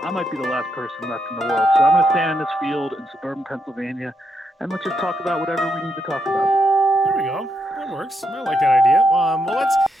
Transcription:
0.00 0.09 C5 medium
0.00 0.43 D5 medium
0.10 0.17 C5 medium
0.17 0.26 C5 medium
0.26 0.35 C5 soft
0.36 2.02 C5 soft
0.43 1.08 D5 medium
1.02 1.75 D#5 medium
1.41 1.57 F5 medium
1.49 3.56 G5 medium
1.57 3.80 F5 medium
1.75 2.16 D#5 medium
2.02 4.66 C5 soft
2.10 4.56 D5 medium
4.70 4.91 D5 medium
4.85 4.98 D#5 medium
4.90 5.26 F5 medium
4.98 5.57 D#5 medium
5.27 7.49 F5 medium
5.57 6.16 D#5 medium
6.10 8.56 D5 medium
6.26 9.40 G4 medium
8.23 9.47 F5 medium
8.46 9.52 G5 medium
9.48 9.60 F5 medium
9.52 9.86 G5 medium
9.61 9.86 F5 medium

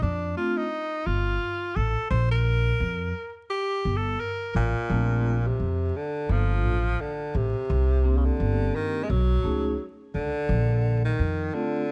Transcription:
0.02 0.31 F2 medium
0.02 0.35 D4 medium
0.36 0.62 A3 medium
0.36 0.63 C4 medium
0.36 0.63 D4 medium
0.36 0.58 F4 medium
0.36 0.63 F4 medium
0.57 1.08 D#4 loud
1.06 1.36 G1 medium
1.06 1.77 F4 medium
1.76 1.93 A1 medium
1.76 2.10 A4 loud
2.10 2.70 A#1 loud
2.10 2.29 C5 medium
2.31 3.32 A#4 loud
2.80 3.10 F2 medium
3.50 3.98 G4 loud
3.85 4.15 G1 medium
3.97 4.22 A4 medium
4.20 4.55 A#4 medium
4.55 4.72 A1 medium
4.55 5.48 A#2 loud
4.89 5.49 A#1 loud
4.89 5.33 A3 medium
4.89 5.33 C4 medium
4.89 5.33 D4 medium
4.89 5.34 F4 medium
5.47 5.98 C3 medium
5.60 5.89 F2 medium
5.97 6.33 D3 loud
6.29 6.64 G1 medium
6.29 7.02 F3 loud
6.29 6.72 A#3 medium
6.29 6.73 D4 medium
6.29 6.73 F4 medium
6.29 6.73 A4 medium
6.64 6.94 A1 medium
7.01 7.38 D3 medium
7.35 7.52 A1 medium
7.35 8.19 C3 medium
7.70 8.29 C2 loud
8.03 9.02 A#3 medium
8.03 9.03 C4 medium
8.03 9.03 D4 medium
8.03 9.03 G4 medium
8.17 8.27 C#3 medium
8.25 8.77 D3 loud
8.40 8.69 G1 medium
8.76 9.05 D#3 loud
9.04 9.11 G#3 medium
9.10 9.39 B1 loud
9.10 9.88 F#3 loud
9.43 9.74 C#2 medium
9.43 9.69 A3 medium
9.43 9.70 C#4 medium
9.43 9.70 D#4 medium
9.43 9.70 G#4 medium
10.14 10.31 C#2 medium
10.14 11.00 D3 loud
10.49 11.08 A#1 loud
11.05 11.56 D#3 medium
11.19 11.48 F2 medium
11.53 11.91 D3 loud
11.53 11.79 A3 medium
11.53 11.79 C4 medium
11.53 11.79 D4 medium
11.53 11.80 F4 medium

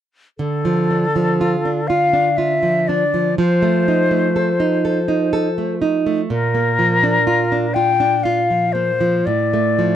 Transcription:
0.38 3.34 D3 soft
0.38 1.89 A4 medium
0.65 1.05 F3 soft
0.90 1.30 D4 soft
1.16 1.55 F3 soft
1.41 1.80 F4 soft
1.65 2.04 D4 soft
1.87 2.29 F4 soft
1.87 2.38 F5 soft
2.13 2.53 D4 soft
2.37 2.78 F4 soft
2.37 2.89 E5 medium
2.63 3.03 F3 soft
2.88 3.29 D4 soft
2.88 3.37 D5 medium
3.14 3.37 F3 soft
3.38 6.26 F3 soft
3.38 5.78 C5 medium
3.62 4.02 A3 soft
3.88 4.27 D#4 soft
4.11 4.50 A3 soft
4.36 4.75 A4 soft
4.60 4.99 D#4 soft
4.85 5.24 A4 soft
5.08 5.48 D#4 soft
5.33 5.72 A4 soft
5.58 5.97 A3 soft
5.82 6.20 D#4 soft
6.06 6.30 A3 soft
6.30 9.22 A#2 soft
6.30 7.75 A#4 medium
6.55 6.92 A#3 soft
6.79 7.17 F3 soft
7.03 7.41 D4 soft
7.27 7.65 F4 soft
7.52 7.90 D4 soft
7.74 8.15 F4 soft
7.74 8.25 G5 medium
8.00 8.39 D4 soft
8.23 8.65 F4 soft
8.23 8.74 F5 soft
8.50 8.90 F3 soft
8.72 9.16 A#3 soft
8.72 9.27 C5 medium
9.01 9.26 F3 soft
9.25 9.95 A2 soft
9.25 9.95 D5 soft
9.54 9.94 A3 soft
9.79 9.95 F3 soft

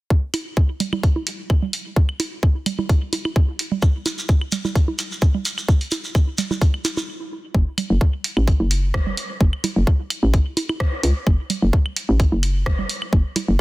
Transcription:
0.10 kick loud
0.34 open hi-hat medium
0.34 low bongo medium
0.34 claves medium
0.57 kick loud
0.80 open hi-hat medium
0.80 low conga medium
0.93 low bongo medium
0.93 low conga medium
0.93 claves medium
1.03 kick loud
1.03 open hi-hat soft
1.16 low bongo medium
1.27 open hi-hat medium
1.50 kick loud
1.50 claves medium
1.62 low conga medium
1.73 open hi-hat medium
1.96 kick loud
2.09 claves medium
2.20 open hi-hat medium
2.20 low bongo medium
2.43 kick loud
2.66 open hi-hat medium
2.66 low conga medium
2.66 claves medium
2.79 low bongo medium
2.79 low conga medium
2.89 kick loud
2.89 open hi-hat soft
3.13 open hi-hat medium
3.13 low bongo medium
3.25 low bongo medium
3.25 claves medium
3.36 kick loud
3.59 open hi-hat medium
3.72 low conga medium
3.82 kick loud
3.82 claves medium
3.82 shekere soft
4.06 open hi-hat medium
4.06 low bongo medium
4.06 shekere medium
4.18 shekere medium
4.29 kick loud
4.29 shekere soft
4.41 claves medium
4.52 open hi-hat loud
4.52 low conga medium
4.52 shekere medium
4.65 low bongo medium
4.65 low conga medium
4.65 shekere medium
4.75 kick loud
4.75 open hi-hat soft
4.75 shekere soft
4.88 low bongo medium
4.99 open hi-hat medium
4.99 claves medium
4.99 shekere loud
5.12 shekere soft
5.21 kick loud
5.21 shekere soft
5.34 low conga medium
5.45 open hi-hat loud
5.45 shekere loud
5.58 claves medium
5.58 shekere medium
5.68 kick loud
5.68 shekere soft
5.81 open hi-hat soft
5.91 open hi-hat medium
5.91 low bongo medium
5.91 shekere medium
6.04 shekere soft
6.15 kick loud
6.15 claves medium
6.15 shekere soft
6.38 open hi-hat medium
6.38 low conga medium
6.38 shekere loud
6.51 low bongo medium
6.51 low conga medium
6.51 shekere soft
6.61 kick loud
6.61 open hi-hat soft
6.61 shekere soft
6.74 claves medium
6.85 open hi-hat medium
6.85 low bongo medium
6.85 shekere loud
6.97 low bongo medium
6.97 shekere soft
7.54 7.64 F#1 loud
7.54 kick loud
7.78 open hi-hat medium
7.78 low conga medium
7.78 claves medium
7.90 7.98 F#1 loud
8.01 kick loud
8.24 open hi-hat medium
8.37 8.54 A1 loud
8.37 low bongo medium
8.37 claves medium
8.48 kick loud
8.48 open hi-hat soft
8.60 9.13 F#1 medium
8.60 low bongo medium
8.71 open hi-hat medium
8.94 kick loud
8.94 cross-stick loud
8.94 low conga medium
8.94 claves medium
9.07 low conga loud
9.17 open hi-hat medium
9.41 9.50 F#1 medium
9.41 kick loud
9.53 claves medium
9.64 open hi-hat medium
9.64 low bongo medium
9.64 low conga medium
9.76 9.85 F#1 loud
9.87 kick loud
10.10 open hi-hat loud
10.10 claves medium
10.23 10.40 A1 loud
10.23 low bongo medium
10.34 kick loud
10.34 open hi-hat soft
10.57 open hi-hat medium
10.57 low bongo medium
10.69 low bongo medium
10.69 claves medium
10.80 kick loud
10.80 cross-stick loud
11.03 11.13 C#2 loud
11.03 open hi-hat medium
11.27 11.36 F#1 loud
11.27 kick loud
11.27 claves medium
11.50 open hi-hat medium
11.50 low conga medium
11.62 11.71 F#1 loud
11.73 kick loud
11.86 claves medium
11.96 open hi-hat medium
12.09 12.26 A1 loud
12.09 low bongo medium
12.20 kick loud
12.20 open hi-hat soft
12.32 12.85 F#1 medium
12.32 low bongo medium
12.43 open hi-hat loud
12.43 claves medium
12.66 kick loud
12.66 cross-stick loud
12.66 low conga medium
12.79 low conga medium
12.89 open hi-hat medium
13.02 claves medium
13.13 13.22 F#1 loud
13.13 kick loud
13.36 open hi-hat medium
13.36 low bongo medium
13.36 low conga medium
13.48 13.57 F#1 loud

